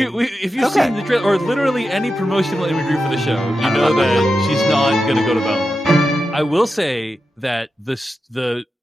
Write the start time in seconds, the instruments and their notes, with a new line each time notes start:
0.57 cello D3, viola D4, violin G4 G5
0.79 violin F4 F5
1.01 viola F4, violin D5 D6
1.22 violin C5 C6
1.43 violin A#4 A#5
1.66 violin A4 A5
1.87 cello D3, violin G4 G5, viola G4
2.09 violin G4 G5
2.30 viola E4, violin A4 A5
2.51 violin A#4 A#5
2.72 cello C#3, viola E4, violin A4 A5
2.93 violin G4 G5
3.15 cello A#2, violin G4 G5
3.37 violin F4 F5
3.58 cello A2, viola F4, violin D5 D6
3.79 violin C5 C6
4.02 cello G2, viola G4, violin A#4 A#5
4.24 violin C5 C6
4.46 cello A2, viola E4, violin C#5 C#6
4.92 violin A4 A5
5.15 violin A4 A5
5.38 viola C#4, violin C#5 C#6
5.85 cello D3, viola F4, violin D5 D6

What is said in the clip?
you, we, if you've Okay. seen the trailer or literally any promotional imagery for the show, you know that she's not going to go to Valinor. I will say that the the